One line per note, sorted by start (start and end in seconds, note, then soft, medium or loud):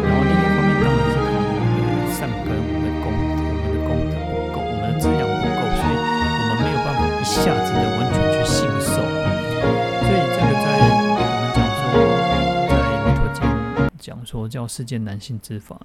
0.03 0.79 D#2 medium
0.03 0.84 D#3 medium
0.03 0.79 G3 medium
0.03 0.41 C4 medium
0.03 0.83 G4 medium
0.03 0.79 D#5 medium
0.03 0.79 G5 medium
0.29 0.54 D#4 soft
0.42 0.81 A#3 medium
0.55 1.32 D#4 soft
0.55 0.84 A#4 soft
0.80 1.60 C2 medium
0.80 1.64 C3 medium
0.80 1.20 A#3 medium
0.80 1.60 D#4 medium
0.80 1.20 A#4 medium
0.80 1.58 G5 medium
0.80 1.20 A#5 medium
1.07 1.63 G3 soft
1.19 1.60 G#3 medium
1.19 1.61 G#4 medium
1.19 1.60 G#5 medium
1.33 1.63 D#4 soft
1.33 1.64 C5 soft
1.59 2.43 A#1 medium
1.59 2.48 A#2 medium
1.59 2.44 F3 medium
1.59 2.44 D4 medium
1.59 2.14 F4 medium
1.59 2.45 F5 medium
1.59 2.02 G#5 medium
1.88 2.74 A#3 soft
2.01 2.44 A#5 soft
2.16 2.48 D4 soft
2.16 2.49 G#4 soft
2.44 4.82 D#2 soft
2.44 4.15 D#3 soft
2.44 4.85 D#3 soft
2.44 4.14 D#4 soft
2.44 3.22 G4 soft
2.44 4.19 D#5 soft
2.44 3.73 G5 soft
2.75 4.75 A#3 soft
3.04 4.94 D#4 soft
3.31 4.13 G4 soft
3.31 3.90 G4 soft
3.63 4.18 A#4 soft
3.75 4.15 D#3 soft
3.75 4.15 D#5 soft
3.75 4.19 D#5 soft
3.91 4.47 G4 soft
4.18 5.03 F3 soft
4.18 4.61 A#4 soft
4.18 4.98 A#4 soft
4.18 5.03 F5 medium
4.48 5.07 G4 soft
4.61 5.03 G#4 soft
4.77 4.89 A#3 soft
4.86 7.31 D#3 medium
4.91 7.22 A#3 soft
4.95 7.27 D#4 soft
5.00 5.10 D#2 medium
5.00 5.11 D#2 medium
5.00 5.82 F#3 medium
5.00 5.10 A#3 medium
5.00 5.09 D#4 medium
5.00 7.31 A#4 soft
5.00 5.45 A#4 medium
5.00 5.32 A#4 soft
5.00 5.84 F#5 medium
5.04 5.33 D#3 medium
5.04 5.12 D#4 medium
5.04 5.12 A#4 medium
5.04 5.82 F#5 medium
5.42 5.50 D#2 medium
5.42 5.51 D#2 soft
5.42 5.51 A#3 soft
5.42 5.51 D#4 soft
5.42 5.52 D#4 soft
5.42 5.83 G#4 medium
5.42 5.52 A#4 soft
5.81 5.90 D#2 medium
5.81 5.91 D#2 soft
5.81 5.90 A#3 soft
5.81 6.60 A#3 medium
5.81 5.89 D#4 soft
5.81 5.92 D#4 medium
5.81 6.62 F#4 medium
5.81 5.92 A#4 medium
5.81 6.63 A#5 medium
5.81 6.61 A#5 medium
6.21 6.30 D#2 medium
6.21 6.29 A#3 soft
6.21 6.30 D#4 soft
6.21 6.32 D#4 soft
6.21 6.31 A#4 soft
6.58 6.68 D#2 medium
6.58 6.69 D#2 medium
6.58 7.37 G#3 medium
6.58 6.67 A#3 medium
6.58 6.66 D#4 medium
6.58 6.99 A#4 medium
6.58 7.37 G#5 medium
6.62 6.70 D#4 soft
6.62 6.71 A#4 soft
6.97 7.06 D#2 medium
6.97 7.07 D#2 medium
6.97 7.05 A#3 soft
6.97 7.05 D#4 soft
6.97 7.07 D#4 soft
6.97 8.12 G#4 medium
6.97 7.07 A#4 soft
7.19 9.57 F#2 soft
7.23 9.49 A#3 soft
7.28 9.62 D#4 soft
7.32 7.44 F#1 medium
7.32 7.44 F#2 medium
7.32 7.43 A#3 medium
7.32 7.43 D#4 medium
7.32 9.58 A#4 soft
7.32 7.63 A#4 medium
7.32 7.44 A#4 medium
7.32 8.11 F#5 medium
7.32 8.10 F#5 medium
7.37 7.64 D#3 medium
7.37 8.11 F#3 medium
7.37 7.45 D#4 medium
7.74 7.82 F#1 medium
7.74 7.82 F#2 soft
7.74 7.82 A#3 soft
7.74 7.82 D#4 soft
7.74 7.83 D#4 medium
7.74 7.84 A#4 soft
8.10 8.19 F#1 medium
8.10 8.20 F#2 medium
8.10 8.49 D#3 medium
8.10 8.19 A#3 medium
8.10 8.19 D#4 medium
8.10 8.20 D#4 medium
8.10 8.88 F#4 medium
8.10 8.20 A#4 medium
8.10 8.48 D#5 medium
8.10 8.50 D#5 medium
8.47 8.56 F#1 medium
8.47 8.57 F#2 medium
8.47 8.87 C#3 medium
8.47 8.55 A#3 soft
8.47 8.56 D#4 soft
8.47 8.59 D#4 soft
8.47 8.58 A#4 soft
8.47 8.88 C#5 medium
8.47 8.86 C#5 medium
8.85 8.94 F#1 medium
8.85 8.95 F#2 medium
8.85 9.61 D#3 medium
8.85 8.94 A#3 medium
8.85 8.94 D#4 medium
8.85 8.95 D#4 medium
8.85 9.60 A#4 medium
8.85 8.96 A#4 medium
8.85 9.62 D#5 medium
8.85 9.64 D#5 medium
9.24 9.32 F#1 medium
9.24 9.33 F#2 medium
9.24 9.32 A#3 soft
9.24 9.32 D#4 soft
9.24 9.34 D#4 medium
9.24 9.35 A#4 soft
9.45 11.88 A#2 medium
9.50 11.80 A#3 soft
9.55 11.84 C#4 soft
9.59 9.70 A#1 medium
9.59 9.71 A#2 medium
9.59 9.91 C#3 medium
9.59 10.40 F3 medium
9.59 9.70 A#3 medium
9.59 9.70 C#4 medium
9.59 11.89 A#4 soft
9.59 11.17 C#5 medium
9.59 10.40 F5 medium
9.59 10.13 F5 medium
9.63 9.72 F4 medium
9.63 9.91 A#4 medium
9.63 9.72 A#4 medium
10.01 10.10 A#1 medium
10.01 10.09 A#2 medium
10.01 10.09 A#3 medium
10.01 10.09 C#4 medium
10.01 10.11 F4 soft
10.01 10.10 A#4 medium
10.40 10.49 A#1 medium
10.40 10.49 A#2 medium
10.40 11.17 G#3 medium
10.40 10.50 A#3 medium
10.40 10.49 C#4 medium
10.40 10.49 F4 medium
10.40 10.50 A#4 medium
10.40 11.17 G#5 loud
10.40 11.19 G#5 medium
10.79 10.88 A#1 medium
10.79 10.87 A#2 medium
10.79 10.88 A#3 medium
10.79 10.88 C#4 medium
10.79 10.88 F4 medium
10.79 10.88 A#4 medium
11.16 11.26 A#1 medium
11.16 11.25 A#2 medium
11.16 11.75 F#3 medium
11.16 11.26 A#3 medium
11.16 11.26 C#4 medium
11.16 11.26 F4 medium
11.16 11.25 A#4 medium
11.16 11.54 D#5 medium
11.16 11.94 F#5 medium
11.16 11.93 F#5 medium
11.54 11.64 A#1 medium
11.54 11.64 A#2 medium
11.54 11.64 A#3 medium
11.54 11.63 C#4 medium
11.54 11.64 F4 medium
11.54 11.64 A#4 medium
11.54 12.40 C#5 medium
11.77 13.89 C#3 medium
11.81 13.89 A#3 medium
11.86 13.89 C#4 medium
11.90 12.21 C#3 medium
11.90 12.02 C#3 medium
11.90 12.66 F3 medium
11.90 12.02 A#3 medium
11.90 12.02 C#4 medium
11.90 12.01 F4 medium
11.90 13.89 A#4 medium
11.90 12.01 A#4 medium
11.90 12.70 F5 medium
11.90 12.68 F5 medium
11.95 12.03 C#2 medium
11.95 12.21 A#4 medium
12.31 12.39 C#2 medium
12.31 12.40 C#3 medium
12.31 12.39 A#3 medium
12.31 12.39 C#4 medium
12.31 12.40 F4 medium
12.31 12.39 A#4 medium
12.68 12.77 C#2 medium
12.68 13.04 C#3 medium
12.68 12.77 C#3 medium
12.68 12.77 A#3 medium
12.68 12.78 C#4 medium
12.68 12.76 F4 medium
12.68 13.38 A#4 medium
12.68 12.77 A#4 medium
12.68 13.04 C#5 medium
12.68 13.05 C#5 medium
13.05 13.14 C#2 medium
13.05 13.14 C#3 medium
13.05 13.13 A#3 medium
13.05 13.14 C#4 medium
13.05 13.14 F4 medium
13.05 13.14 A#4 medium
13.41 13.49 C#2 medium
13.41 13.49 C#3 medium
13.41 13.49 A#3 medium
13.41 13.50 C#4 medium
13.41 13.50 F4 medium
13.41 13.78 G#4 medium
13.41 13.51 A#4 medium
13.76 13.86 C#2 medium
13.76 13.86 C#3 medium
13.76 13.86 A#3 medium
13.76 13.86 C#4 medium
13.76 13.85 F4 medium
13.76 13.84 A#4 medium
13.76 13.89 A#4 medium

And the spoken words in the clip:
然后另一方面，当然是可能我们的善根、我们的功德、我们的功德不够，我们的滋养不够，所以我们没有办法一下子的完全去信受、所以这个在。我们讲说，呃，在《弥陀经》讲说叫世间难信之法。